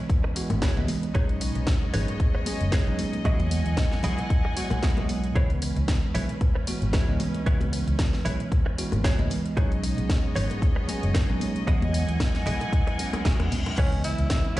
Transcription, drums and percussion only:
0.10 kick, closed hi-hat
0.36 open hi-hat
0.50 closed hi-hat, high bongo, high conga
0.62 kick, snare, closed hi-hat
0.77 high conga
0.88 open hi-hat, high conga
1.03 closed hi-hat
1.15 kick, closed hi-hat
1.29 closed hi-hat
1.41 open hi-hat
1.55 closed hi-hat
1.67 kick, snare, closed hi-hat
1.94 open hi-hat, low conga
2.08 closed hi-hat, high bongo
2.20 kick, closed hi-hat
2.46 open hi-hat, high conga
2.61 closed hi-hat
2.72 kick, snare, closed hi-hat
2.99 open hi-hat, high conga
3.13 closed hi-hat, high conga
3.25 kick, closed hi-hat
3.40 closed hi-hat, high conga
3.51 open hi-hat
3.66 closed hi-hat
3.77 kick, snare, closed hi-hat
3.92 snare
4.03 open hi-hat, low conga
4.18 closed hi-hat, high bongo
4.30 kick, closed hi-hat
4.57 open hi-hat
4.70 closed hi-hat, high bongo, high conga
4.83 kick, snare, closed hi-hat
4.97 high bongo, high conga
5.09 open hi-hat, high conga
5.24 closed hi-hat
5.36 kick, closed hi-hat
5.50 closed hi-hat
5.62 open hi-hat
5.76 closed hi-hat
5.88 kick, snare, closed hi-hat
6.15 open hi-hat, low conga
6.29 closed hi-hat, high bongo
6.41 kick, closed hi-hat
6.67 open hi-hat, high conga
6.82 closed hi-hat
6.93 kick, snare, closed hi-hat
7.20 open hi-hat, high conga
7.34 closed hi-hat, high conga
7.46 kick, closed hi-hat
7.61 closed hi-hat, high conga
7.73 open hi-hat
7.88 closed hi-hat
7.99 kick, snare, closed hi-hat
8.13 snare
8.25 open hi-hat, low conga
8.40 closed hi-hat
8.52 kick, closed hi-hat
8.78 open hi-hat
8.92 closed hi-hat, high bongo, high conga
9.04 kick, snare, closed hi-hat
9.19 high conga
9.30 open hi-hat, high conga
9.46 closed hi-hat
9.57 kick, closed hi-hat
9.72 closed hi-hat
9.84 open hi-hat
9.98 closed hi-hat
10.10 kick, snare, closed hi-hat
10.35 open hi-hat, low conga
10.50 closed hi-hat, high bongo
10.62 kick, closed hi-hat
10.88 open hi-hat, high conga
11.03 closed hi-hat
11.15 kick, snare, closed hi-hat
11.41 open hi-hat, high conga
11.55 closed hi-hat, high conga
11.67 kick, closed hi-hat
11.82 closed hi-hat, high conga
11.94 open hi-hat
12.09 closed hi-hat
12.20 kick, snare, closed hi-hat
12.34 snare, closed hi-hat
12.46 open hi-hat, low conga
12.61 closed hi-hat, high bongo
12.73 kick, closed hi-hat
12.87 closed hi-hat
12.99 open hi-hat
13.13 closed hi-hat, high bongo, high conga
13.25 kick, snare, closed hi-hat
13.39 closed hi-hat, high bongo, high conga
13.52 open hi-hat, high conga
13.66 closed hi-hat, high bongo
13.78 kick, closed hi-hat, crash
13.92 closed hi-hat
14.04 open hi-hat
14.18 closed hi-hat
14.30 kick, snare, closed hi-hat

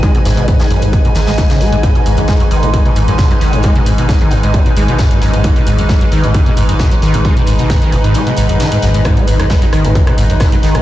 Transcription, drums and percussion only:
0.03 kick, closed hi-hat
0.15 closed hi-hat
0.25 snare, closed hi-hat, open hi-hat
0.37 closed hi-hat
0.48 kick, closed hi-hat
0.59 snare, closed hi-hat
0.71 open hi-hat
0.82 closed hi-hat
0.93 kick, closed hi-hat
1.05 closed hi-hat
1.15 snare, closed hi-hat, open hi-hat
1.27 snare, closed hi-hat
1.38 kick, snare, closed hi-hat
1.50 snare, closed hi-hat
1.61 snare, closed hi-hat, open hi-hat
1.73 closed hi-hat
1.83 kick, closed hi-hat
1.95 closed hi-hat
2.06 closed hi-hat, open hi-hat
2.17 closed hi-hat
2.28 kick, snare, closed hi-hat
2.40 closed hi-hat
2.51 closed hi-hat, open hi-hat
2.63 closed hi-hat
2.74 kick, closed hi-hat
2.85 closed hi-hat
2.96 closed hi-hat, open hi-hat
3.08 closed hi-hat
3.18 kick, snare, closed hi-hat
3.31 closed hi-hat
3.41 snare, closed hi-hat, open hi-hat
3.53 closed hi-hat
3.63 kick, closed hi-hat
3.76 closed hi-hat
3.86 closed hi-hat, open hi-hat
3.98 closed hi-hat
4.09 kick, snare, closed hi-hat
4.21 closed hi-hat
4.31 closed hi-hat, open hi-hat
4.43 closed hi-hat
4.54 kick, closed hi-hat
4.66 closed hi-hat
4.77 closed hi-hat, open hi-hat
4.88 closed hi-hat
4.98 kick, snare, closed hi-hat
5.11 closed hi-hat
5.21 snare, closed hi-hat, open hi-hat
5.34 closed hi-hat
5.44 kick, closed hi-hat
5.56 closed hi-hat
5.67 closed hi-hat, open hi-hat
5.78 closed hi-hat
5.89 kick, snare, closed hi-hat
6.01 closed hi-hat
6.12 closed hi-hat, open hi-hat
6.23 closed hi-hat
6.34 kick, closed hi-hat
6.46 closed hi-hat
6.57 closed hi-hat, open hi-hat
6.69 closed hi-hat
6.79 kick, snare, closed hi-hat
6.92 closed hi-hat
7.02 snare, closed hi-hat, open hi-hat
7.14 closed hi-hat
7.25 kick, closed hi-hat
7.37 closed hi-hat
7.47 closed hi-hat, open hi-hat
7.59 closed hi-hat
7.70 kick, snare, closed hi-hat
7.82 closed hi-hat
7.92 closed hi-hat, open hi-hat
8.04 closed hi-hat
8.14 closed hi-hat
8.27 closed hi-hat
8.37 closed hi-hat, open hi-hat
8.49 closed hi-hat
8.60 snare, closed hi-hat
8.72 closed hi-hat
8.82 snare, closed hi-hat, open hi-hat
8.94 closed hi-hat
9.05 kick, cross-stick, closed hi-hat
9.17 closed hi-hat
9.27 closed hi-hat, open hi-hat
9.40 cross-stick, closed hi-hat
9.50 kick, snare, closed hi-hat
9.62 closed hi-hat
9.73 cross-stick, closed hi-hat, open hi-hat
9.85 closed hi-hat
9.95 kick, closed hi-hat
10.07 cross-stick, closed hi-hat
10.18 closed hi-hat, open hi-hat
10.30 closed hi-hat
10.40 kick, cross-stick, snare, closed hi-hat
10.52 closed hi-hat
10.63 snare, closed hi-hat, open hi-hat
10.74 cross-stick, closed hi-hat

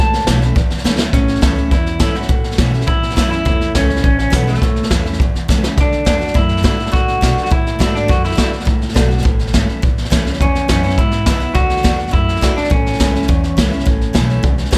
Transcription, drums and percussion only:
0.13 snare
0.20 snare
0.27 snare, hi-hat pedal
0.42 snare
0.56 kick, snare
0.70 snare
0.78 snare
0.85 snare, hi-hat pedal
0.99 snare
1.13 kick, snare
1.28 snare
1.35 snare
1.42 kick, snare, hi-hat pedal
1.57 snare
1.71 kick, snare
1.86 snare
2.00 kick, snare, hi-hat pedal
2.15 snare
2.22 snare
2.29 kick, snare
2.44 snare
2.51 snare
2.58 kick, snare, hi-hat pedal
2.74 snare
2.81 snare
2.88 kick, snare
3.03 snare
3.10 snare
3.17 kick, snare, hi-hat pedal
3.32 snare
3.46 kick, snare
3.61 snare
3.75 kick, snare, hi-hat pedal
3.90 snare
3.96 snare
4.04 kick, snare
4.19 snare
4.33 kick, snare, hi-hat pedal
4.48 snare
4.54 snare
4.61 kick, snare
4.76 snare
4.83 snare
4.91 kick, snare, hi-hat pedal
5.06 snare
5.13 snare
5.20 kick, snare
5.35 snare
5.49 kick, snare, hi-hat pedal
5.64 snare
5.77 kick, snare
5.92 snare
6.06 kick, snare, hi-hat pedal
6.21 snare
6.27 snare
6.35 kick, snare
6.49 snare
6.57 snare
6.64 kick, snare, hi-hat pedal
6.79 snare
6.86 snare
6.93 kick, snare
7.08 snare
7.22 kick, snare, hi-hat pedal
7.38 snare
7.46 snare
7.52 kick, snare
7.67 snare
7.80 kick, snare, hi-hat pedal
7.95 snare
8.09 kick, snare
8.24 snare
8.31 snare
8.38 kick, snare, hi-hat pedal
8.53 snare
8.60 snare
8.67 kick, snare
8.82 snare
8.89 snare
8.96 kick, snare, hi-hat pedal
9.11 snare
9.18 snare
9.25 kick, snare
9.39 snare
9.47 snare
9.54 kick, snare, hi-hat pedal
9.69 snare
9.83 kick, snare
9.98 snare
10.05 snare
10.12 kick, snare, hi-hat pedal
10.26 snare
10.33 snare
10.40 kick, snare
10.55 snare
10.69 kick, snare, hi-hat pedal
10.83 snare
10.90 snare
10.97 kick, snare
11.11 snare
11.26 kick, snare, hi-hat pedal
11.40 snare
11.54 kick, snare
11.70 snare
11.77 snare
11.84 kick, snare, hi-hat pedal
11.99 snare
12.07 snare
12.14 kick, snare
12.29 snare
12.36 snare
12.42 kick, snare, hi-hat pedal
12.57 snare
12.64 snare
12.71 kick, snare
12.86 snare
12.93 snare
13.00 kick, snare, hi-hat pedal
13.15 snare
13.22 snare
13.29 kick, snare
13.44 snare
13.58 kick, snare, hi-hat pedal
13.73 snare
13.80 snare
13.87 kick, snare
14.01 snare
14.15 kick, snare, hi-hat pedal
14.30 snare
14.43 kick, snare
14.58 snare
14.65 snare
14.73 kick, snare, hi-hat pedal

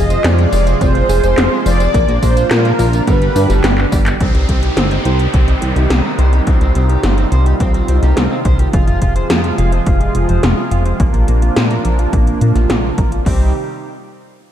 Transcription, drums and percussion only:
0.10 closed hi-hat, tambourine
0.24 snare, clap, closed hi-hat, tambourine
0.39 closed hi-hat
0.53 open hi-hat, tambourine
0.67 closed hi-hat, tambourine
0.81 kick, closed hi-hat, tambourine
0.95 closed hi-hat
1.09 open hi-hat, tambourine
1.23 closed hi-hat, tambourine
1.38 snare, clap, closed hi-hat, tambourine
1.66 open hi-hat, tambourine
1.80 closed hi-hat, tambourine
1.94 kick, closed hi-hat, tambourine
2.08 closed hi-hat
2.23 kick, open hi-hat, tambourine
2.37 closed hi-hat, tambourine
2.51 snare, clap, closed hi-hat, tambourine
2.65 closed hi-hat
2.79 open hi-hat, tambourine
2.93 closed hi-hat, tambourine
3.07 kick, closed hi-hat, tambourine
3.22 closed hi-hat
3.36 open hi-hat, tambourine
3.50 snare, closed hi-hat, tambourine
3.64 snare, clap, closed hi-hat, tambourine
3.78 clap
3.92 kick, open hi-hat, tambourine
4.06 clap, closed hi-hat, tambourine
4.20 kick, closed hi-hat
4.35 closed hi-hat
4.49 kick, closed hi-hat
4.63 closed hi-hat
4.77 snare, closed hi-hat
4.91 closed hi-hat
5.05 closed hi-hat
5.19 closed hi-hat
5.34 kick, closed hi-hat
5.48 closed hi-hat
5.62 closed hi-hat
5.76 closed hi-hat
5.90 snare, closed hi-hat
6.19 closed hi-hat
6.33 closed hi-hat
6.47 kick, closed hi-hat
6.61 closed hi-hat
6.75 closed hi-hat
6.89 closed hi-hat
7.03 snare, closed hi-hat
7.18 closed hi-hat
7.32 closed hi-hat
7.46 closed hi-hat
7.60 kick, closed hi-hat
7.74 closed hi-hat
7.88 closed hi-hat
8.03 snare, closed hi-hat
8.17 snare, closed hi-hat
8.45 kick, closed hi-hat
8.59 closed hi-hat
8.73 kick, closed hi-hat
8.88 closed hi-hat
9.02 kick, closed hi-hat
9.16 closed hi-hat
9.30 snare, closed hi-hat
9.44 closed hi-hat
9.58 closed hi-hat
9.72 closed hi-hat
9.86 kick, closed hi-hat
10.01 closed hi-hat
10.15 closed hi-hat
10.29 closed hi-hat
10.43 snare, closed hi-hat
10.71 closed hi-hat
10.86 closed hi-hat
11.00 kick, closed hi-hat
11.14 closed hi-hat
11.28 closed hi-hat
11.42 closed hi-hat
11.56 snare, closed hi-hat
11.71 closed hi-hat
11.85 closed hi-hat
11.99 closed hi-hat
12.13 kick, closed hi-hat
12.27 closed hi-hat
12.41 closed hi-hat
12.56 snare, closed hi-hat
12.70 snare, closed hi-hat
12.98 kick, closed hi-hat
13.12 closed hi-hat
13.26 kick, crash

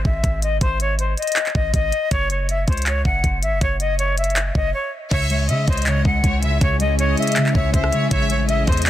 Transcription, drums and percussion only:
0.05 kick
0.24 kick, closed hi-hat
0.42 closed hi-hat
0.61 kick, closed hi-hat
0.80 closed hi-hat
0.99 closed hi-hat
1.18 closed hi-hat
1.22 closed hi-hat
1.27 closed hi-hat
1.32 closed hi-hat
1.36 clap, closed hi-hat
1.46 clap
1.55 kick
1.74 kick, closed hi-hat
1.92 closed hi-hat
2.11 kick, closed hi-hat
2.30 closed hi-hat
2.49 closed hi-hat
2.68 kick, closed hi-hat
2.73 closed hi-hat
2.77 closed hi-hat
2.82 closed hi-hat
2.86 clap, closed hi-hat
3.05 kick
3.24 kick, closed hi-hat
3.43 closed hi-hat
3.61 kick, closed hi-hat
3.80 closed hi-hat
3.99 closed hi-hat
4.17 closed hi-hat, open hi-hat
4.24 closed hi-hat
4.30 closed hi-hat
4.36 clap, closed hi-hat
4.55 kick
5.11 kick, closed hi-hat, crash
5.30 closed hi-hat
5.49 closed hi-hat
5.68 kick, closed hi-hat
5.73 closed hi-hat
5.77 closed hi-hat
5.82 closed hi-hat
5.86 clap, closed hi-hat
6.05 kick
6.24 kick, closed hi-hat
6.43 closed hi-hat
6.61 kick, closed hi-hat
6.80 closed hi-hat
6.99 closed hi-hat
7.17 closed hi-hat
7.22 closed hi-hat
7.27 closed hi-hat
7.32 closed hi-hat
7.36 clap, closed hi-hat
7.46 clap
7.55 kick
7.74 kick, closed hi-hat
7.84 cross-stick
7.92 closed hi-hat
8.11 kick, closed hi-hat
8.30 closed hi-hat
8.49 closed hi-hat
8.67 kick, closed hi-hat
8.72 closed hi-hat
8.77 closed hi-hat
8.82 closed hi-hat
8.86 clap, closed hi-hat

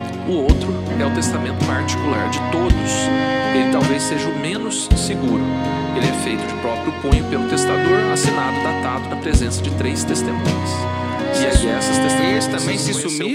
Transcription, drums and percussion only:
0.13 ride
0.49 kick, ride
0.86 ride
1.23 ride
1.60 snare, ride
1.98 ride
2.34 ride
2.70 kick, ride
3.06 ride
3.44 ride
3.81 snare, ride
4.18 ride
4.54 ride
4.91 kick, ride
5.27 ride
5.64 ride
6.02 snare, ride
6.39 ride
6.76 ride
7.12 kick, ride
7.48 ride
7.86 ride
8.23 snare, ride
8.60 ride
8.97 ride
9.34 kick, ride
9.71 ride
10.08 ride
10.45 snare, ride
10.82 ride
11.19 ride
11.55 kick, ride
11.91 ride
12.29 ride
12.67 snare
12.85 snare

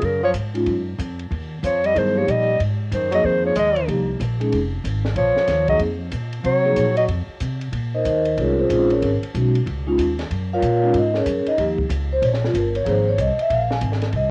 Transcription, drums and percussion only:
0.01 kick, ride
0.34 kick, hi-hat pedal, ride
0.55 ride
0.66 kick, ride
0.99 kick, hi-hat pedal, ride
1.19 ride
1.31 kick, ride
1.63 kick, hi-hat pedal, ride
1.84 ride
1.95 kick, ride
2.28 kick, hi-hat pedal, ride
2.60 kick, ride
2.92 kick, hi-hat pedal, ride
3.12 ride
3.24 kick
3.55 kick, hi-hat pedal, ride
3.76 ride
3.88 kick, ride
4.20 kick, hi-hat pedal, ride
4.41 ride
4.52 kick, ride
4.84 kick, hi-hat pedal, ride
5.05 snare
5.16 kick, ride
5.37 snare
5.48 kick, snare, hi-hat pedal, ride
5.68 kick, ride
5.80 kick, ride
6.12 kick, hi-hat pedal, ride
6.33 ride
6.45 kick, ride
6.76 kick, hi-hat pedal, ride
6.97 ride
7.09 kick, ride
7.40 kick, hi-hat pedal, ride
7.61 ride
7.73 kick, ride
8.05 kick, hi-hat pedal, ride
8.25 ride
8.38 kick, ride
8.70 kick, hi-hat pedal, ride
8.90 ride
9.02 kick, ride
9.23 ride
9.34 kick, hi-hat pedal, ride
9.55 ride
9.67 kick, ride
9.98 kick, hi-hat pedal, ride
10.19 snare, ride
10.30 kick, ride
10.62 kick, hi-hat pedal, ride
10.94 kick, ride
11.14 snare
11.26 kick, hi-hat pedal, ride
11.46 ride
11.58 kick, ride
11.78 kick
11.90 kick, hi-hat pedal, ride
12.22 kick, ride
12.34 snare
12.45 snare
12.55 kick, hi-hat pedal, ride
12.75 ride
12.86 kick, ride
13.18 kick, hi-hat pedal, ride
13.39 ride
13.50 kick, ride
13.71 snare
13.81 kick, hi-hat pedal, ride
13.92 snare
14.02 snare, ride
14.13 kick, ride

